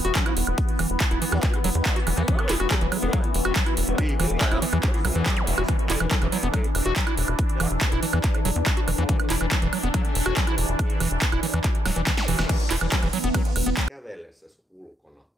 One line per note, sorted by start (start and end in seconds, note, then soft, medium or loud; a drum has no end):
0.00 12.48 E3 medium
0.00 5.71 B3 medium
0.00 impact medium
0.05 0.11 E1 medium
0.05 0.13 F#4 loud
0.05 closed hi-hat soft
0.15 0.23 F#3 medium
0.15 kick loud
0.15 clap loud
0.15 closed hi-hat loud
0.26 0.34 E4 medium
0.26 closed hi-hat soft
0.26 high woodblock medium
0.37 0.43 E1 loud
0.37 open hi-hat medium
0.47 0.54 E1 medium
0.47 closed hi-hat soft
0.47 high woodblock soft
0.58 kick loud
0.58 closed hi-hat medium
0.69 closed hi-hat soft
0.79 0.86 E1 medium
0.79 0.87 E3 medium
0.79 open hi-hat loud
0.79 high woodblock medium
0.90 0.96 E1 medium
0.90 closed hi-hat soft
1.00 kick loud
1.00 clap loud
1.00 closed hi-hat medium
1.00 high woodblock soft
1.11 1.18 E1 medium
1.11 1.19 E4 medium
1.11 closed hi-hat soft
1.22 1.25 E3 medium
1.22 open hi-hat medium
1.32 1.39 E2 medium
1.32 1.38 E3 loud
1.32 closed hi-hat soft
1.32 high woodblock medium
1.43 kick loud
1.43 clap medium
1.43 closed hi-hat loud
1.54 closed hi-hat soft
1.54 high woodblock soft
1.64 1.71 E1 loud
1.64 1.70 F#3 loud
1.64 open hi-hat loud
1.75 1.82 E2 medium
1.75 closed hi-hat soft
1.86 kick loud
1.86 clap loud
1.86 closed hi-hat loud
1.86 high woodblock medium
1.96 1.99 F#4 medium
1.96 closed hi-hat soft
2.07 2.13 E1 medium
2.07 2.10 E3 medium
2.07 open hi-hat loud
2.07 high woodblock soft
2.17 2.24 E2 medium
2.17 2.23 E3 loud
2.17 closed hi-hat soft
2.28 2.36 E3 medium
2.28 kick loud
2.28 closed hi-hat medium
2.39 closed hi-hat soft
2.39 high woodblock medium
2.49 2.56 E1 medium
2.49 2.55 E4 loud
2.49 clap medium
2.49 open hi-hat loud
2.60 2.67 E1 medium
2.60 2.68 F#4 loud
2.60 closed hi-hat soft
2.60 high woodblock soft
2.71 2.79 F#3 medium
2.71 kick loud
2.71 clap loud
2.71 closed hi-hat medium
2.81 2.88 E1 medium
2.81 2.87 E3 loud
2.81 closed hi-hat soft
2.92 2.97 F#3 medium
2.92 open hi-hat medium
2.92 high woodblock medium
3.02 3.09 E1 medium
3.02 3.08 B3 medium
3.02 closed hi-hat soft
3.13 3.21 F#3 medium
3.13 kick loud
3.13 closed hi-hat medium
3.13 high woodblock soft
3.24 closed hi-hat soft
3.34 3.41 E1 loud
3.34 open hi-hat loud
3.45 3.52 E1 medium
3.45 3.53 F#4 loud
3.45 closed hi-hat soft
3.45 high woodblock medium
3.56 3.64 F#3 medium
3.56 kick loud
3.56 clap loud
3.56 closed hi-hat medium
3.66 3.74 E4 medium
3.66 closed hi-hat soft
3.66 high woodblock soft
3.77 3.84 E1 medium
3.77 open hi-hat loud
3.88 3.94 E1 medium
3.88 closed hi-hat soft
3.98 kick loud
3.98 closed hi-hat medium
3.98 high woodblock medium
4.09 closed hi-hat soft
4.20 4.26 E1 loud
4.20 4.28 E3 medium
4.20 open hi-hat loud
4.20 high woodblock soft
4.30 4.37 E1 medium
4.30 closed hi-hat soft
4.41 kick loud
4.41 clap loud
4.41 closed hi-hat medium
4.51 4.58 E1 medium
4.51 4.60 E4 medium
4.51 closed hi-hat soft
4.51 high woodblock medium
4.62 4.65 E3 medium
4.62 open hi-hat medium
4.73 4.79 E2 medium
4.73 4.78 E3 loud
4.73 closed hi-hat soft
4.73 high woodblock soft
4.83 kick loud
4.83 clap medium
4.83 closed hi-hat medium
4.94 closed hi-hat soft
5.05 5.11 B1 loud
5.05 5.08 F#3 loud
5.05 open hi-hat loud
5.05 high woodblock medium
5.15 5.22 E2 medium
5.15 5.27 E3 loud
5.15 closed hi-hat soft
5.26 5.38 G3 medium
5.26 kick loud
5.26 clap loud
5.26 closed hi-hat medium
5.26 high woodblock soft
5.37 5.42 E3 medium
5.37 closed hi-hat soft
5.37 zap medium
5.47 5.54 E1 medium
5.47 open hi-hat loud
5.58 5.65 E1 medium
5.58 5.63 F#4 medium
5.58 closed hi-hat soft
5.58 high woodblock medium
5.68 5.77 E3 medium
5.68 12.51 D4 medium
5.68 kick loud
5.68 closed hi-hat medium
5.68 high woodblock soft
5.79 closed hi-hat soft
5.90 5.96 E1 medium
5.90 5.95 E4 loud
5.90 clap medium
5.90 open hi-hat loud
6.00 6.07 E1 medium
6.00 6.06 E3 medium
6.00 closed hi-hat soft
6.00 high woodblock medium
6.11 6.19 F#3 medium
6.11 kick loud
6.11 clap loud
6.11 closed hi-hat medium
6.22 6.28 E1 medium
6.22 6.27 E3 loud
6.22 closed hi-hat soft
6.22 high woodblock soft
6.32 6.38 F#3 medium
6.32 open hi-hat medium
6.43 6.50 E1 medium
6.43 6.48 B3 medium
6.43 closed hi-hat soft
6.54 6.62 F#3 medium
6.54 kick loud
6.54 closed hi-hat medium
6.54 high woodblock medium
6.64 closed hi-hat soft
6.75 6.82 E1 medium
6.75 open hi-hat loud
6.75 high woodblock soft
6.86 6.92 E1 medium
6.86 6.94 F#4 loud
6.86 closed hi-hat soft
6.96 7.04 F#3 medium
6.96 kick loud
6.96 clap loud
6.96 closed hi-hat medium
7.07 7.15 E4 medium
7.07 closed hi-hat soft
7.07 high woodblock medium
7.17 7.24 E1 medium
7.17 open hi-hat loud
7.28 7.35 E1 medium
7.28 closed hi-hat soft
7.28 high woodblock soft
7.39 kick loud
7.39 closed hi-hat medium
7.49 closed hi-hat soft
7.60 7.67 E1 loud
7.60 7.68 E3 medium
7.60 open hi-hat loud
7.60 high woodblock medium
7.71 7.77 E1 medium
7.71 closed hi-hat soft
7.81 kick loud
7.81 clap loud
7.81 closed hi-hat medium
7.81 high woodblock soft
7.92 7.99 E1 medium
7.92 8.00 E4 medium
7.92 closed hi-hat soft
8.03 8.06 E3 medium
8.03 open hi-hat medium
8.13 8.20 E2 medium
8.13 8.19 E3 loud
8.13 closed hi-hat soft
8.13 high woodblock medium
8.24 kick loud
8.24 clap medium
8.24 closed hi-hat medium
8.35 closed hi-hat soft
8.35 high woodblock soft
8.45 8.52 E1 medium
8.45 8.51 F#3 loud
8.45 open hi-hat loud
8.56 8.62 E2 medium
8.56 closed hi-hat soft
8.66 kick loud
8.66 clap loud
8.66 closed hi-hat medium
8.66 high woodblock medium
8.77 8.80 F#4 medium
8.77 closed hi-hat soft
8.88 8.94 E1 medium
8.88 8.91 E3 medium
8.88 open hi-hat medium
8.88 high woodblock soft
8.98 9.05 E2 medium
8.98 9.04 E3 loud
8.98 closed hi-hat soft
9.09 9.17 E3 medium
9.09 kick loud
9.09 closed hi-hat loud
9.20 closed hi-hat soft
9.20 high woodblock medium
9.30 9.37 E1 loud
9.30 9.36 E4 loud
9.30 clap medium
9.30 open hi-hat loud
9.41 9.48 E1 medium
9.41 9.46 E3 medium
9.41 closed hi-hat soft
9.41 high woodblock soft
9.51 9.60 F#3 medium
9.51 kick loud
9.51 clap loud
9.51 closed hi-hat loud
9.62 9.69 E1 medium
9.62 9.68 E3 loud
9.62 closed hi-hat soft
9.73 9.78 F#3 medium
9.73 open hi-hat medium
9.73 high woodblock medium
9.83 9.90 E1 medium
9.83 9.89 B3 medium
9.83 closed hi-hat soft
9.94 10.02 F#3 medium
9.94 kick loud
9.94 closed hi-hat loud
9.94 high woodblock soft
10.05 closed hi-hat soft
10.15 10.22 E1 loud
10.15 open hi-hat loud
10.26 10.33 E1 medium
10.26 10.34 F#4 loud
10.26 high woodblock medium
10.37 10.45 F#3 medium
10.37 kick loud
10.37 clap loud
10.37 closed hi-hat loud
10.47 10.55 E4 medium
10.47 closed hi-hat soft
10.47 high woodblock soft
10.58 10.65 E1 medium
10.58 open hi-hat medium
10.68 10.75 E1 medium
10.68 closed hi-hat soft
10.79 kick loud
10.79 closed hi-hat loud
10.79 high woodblock medium
10.90 closed hi-hat soft
11.00 11.07 E1 loud
11.00 11.09 E3 medium
11.00 open hi-hat loud
11.00 high woodblock soft
11.11 11.18 E1 medium
11.11 closed hi-hat soft
11.22 kick loud
11.22 clap loud
11.22 closed hi-hat loud
11.32 11.39 E1 medium
11.32 11.40 E4 medium
11.32 closed hi-hat soft
11.32 high woodblock medium
11.43 11.46 E3 medium
11.43 open hi-hat medium
11.54 11.60 E2 medium
11.54 11.59 E3 loud
11.54 closed hi-hat soft
11.54 high woodblock soft
11.64 kick loud
11.64 clap medium
11.64 closed hi-hat loud
11.75 closed hi-hat soft
11.86 11.92 D1 medium
11.86 11.91 F#3 medium
11.86 snare medium
11.86 open hi-hat loud
11.86 high woodblock medium
11.96 12.03 E1 medium
11.96 12.02 E3 loud
11.96 closed hi-hat soft
12.07 12.12 E3 loud
12.07 kick loud
12.07 snare medium
12.07 clap loud
12.07 closed hi-hat medium
12.07 high woodblock soft
12.17 snare medium
12.17 closed hi-hat soft
12.17 zap medium
12.28 12.35 E1 loud
12.28 12.36 E3 loud
12.28 open hi-hat medium
12.39 12.45 E1 medium
12.39 12.42 E3 loud
12.39 snare medium
12.39 closed hi-hat soft
12.39 high woodblock medium
12.49 12.57 E3 medium
12.49 13.88 E3 medium
12.49 13.88 B3 medium
12.49 kick loud
12.49 closed hi-hat loud
12.49 crash medium
12.49 ride medium
12.49 high woodblock soft
12.60 closed hi-hat soft
12.71 12.77 E1 medium
12.71 12.76 E4 loud
12.71 clap medium
12.71 open hi-hat loud
12.81 12.88 E1 medium
12.81 12.87 E3 medium
12.81 closed hi-hat soft
12.81 high woodblock medium
12.92 13.00 F#3 medium
12.92 kick loud
12.92 clap loud
12.92 closed hi-hat loud
12.92 ride medium
13.03 13.09 E1 medium
13.03 13.08 E3 loud
13.03 closed hi-hat soft
13.03 high woodblock soft
13.13 13.19 F#3 medium
13.13 open hi-hat medium
13.24 13.30 E1 medium
13.24 13.29 B3 medium
13.24 closed hi-hat soft
13.34 13.43 F#3 medium
13.34 kick loud
13.34 closed hi-hat loud
13.34 ride medium
13.34 high woodblock medium
13.45 closed hi-hat soft
13.56 13.62 E1 medium
13.56 open hi-hat loud
13.56 high woodblock soft
13.66 13.73 E1 medium
13.66 13.70 B3 medium
13.66 closed hi-hat soft
13.77 13.85 F#3 medium
13.77 kick loud
13.77 clap loud
13.77 closed hi-hat loud
13.77 ride medium